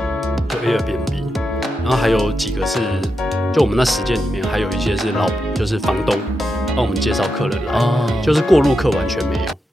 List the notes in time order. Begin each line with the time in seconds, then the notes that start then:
Already playing: C#2 C#3 C#4 E4 A4 C#5
0.23 C#2, closed hi-hat
0.38 kick
0.51 C#3, clap, closed hi-hat
0.66 C#3 E4 A4 C#5
0.79 kick, closed hi-hat
0.94 C#2
1.07 C#3, kick, closed hi-hat
1.35 E4 A4 C#5, kick, closed hi-hat
1.50 C#2
1.63 clap, closed hi-hat
1.78 E2
1.91 D#1 E4 A4 C#5, open hi-hat
2.06 E1
2.19 F#1 A#3 F#4, closed hi-hat
2.47 F#1, closed hi-hat
2.62 F#4 A#4 C#5
2.75 F#2, clap, closed hi-hat
2.90 F#2
3.03 kick, closed hi-hat
3.18 F#1 F#4 A#4 C#5, closed hi-hat
3.32 F#2, closed hi-hat
3.59 kick, closed hi-hat
3.74 F#1
3.87 F#4 A#4 C5, clap, closed hi-hat
4.03 F#1
4.16 F#1, open hi-hat
4.43 G#1 G#3 C4 D#4 G#4 C5, kick, closed hi-hat
4.58 muted clean electric guitar stroke
4.71 G#1, muted clean electric guitar stroke, closed hi-hat
4.86 G#3 C4 D#4 G#4, kick
4.99 G#2, muted clean electric guitar stroke, clap, closed hi-hat
5.14 G#2 D#4 G#4 C5, muted clean electric guitar stroke
5.27 G#3 C4 D#4 G#4, kick, closed hi-hat
5.42 G#1 G#3 C4 D#4 G#4
5.55 G#2, muted clean electric guitar stroke, kick, closed hi-hat
5.70 muted clean electric guitar stroke
5.83 G#3 C4 D#4 G#4 A#4, kick, closed hi-hat
5.98 G#1, muted clean electric guitar stroke
6.11 muted clean electric guitar stroke, clap, closed hi-hat
6.26 C2, muted clean electric guitar stroke
6.40 A#1 D#4 G#4 C5, open hi-hat
6.54 C2, muted clean electric guitar stroke
6.67 C#2 C#3 G#3 C#4 F4 G#4, closed hi-hat
6.95 C#2 G#3 C#4 F4 G#4, closed hi-hat
7.10 G#3 C#4 F4 G#4 C#5
7.24 C#3, clap, closed hi-hat
7.38 C#3, muted clean electric guitar stroke
7.51 G#3 C#4 F4 G#4, kick, closed hi-hat
7.66 C#2 F4 G#4 C#5, muted clean electric guitar stroke
7.80 C#3, muted clean electric guitar stroke, closed hi-hat
7.94 muted clean electric guitar stroke
8.08 G#3 C#4 F4 G#4, kick, closed hi-hat
8.23 C#2, muted clean electric guitar stroke
8.36 F4 G#4 C#5, clap, closed hi-hat
8.51 C#2, muted clean electric guitar stroke
8.64 A#1 G#3 C#4 F4 G#4, open hi-hat
8.79 C2, muted clean electric guitar stroke
8.92 C#2 A3 C#4 E4 A4 C#5, kick, closed hi-hat
9.07 muted clean electric guitar stroke
9.20 C#2, muted clean electric guitar stroke, closed hi-hat
9.35 A3 C#4 E4 A4, kick
9.48 C#3, muted clean electric guitar stroke, clap, closed hi-hat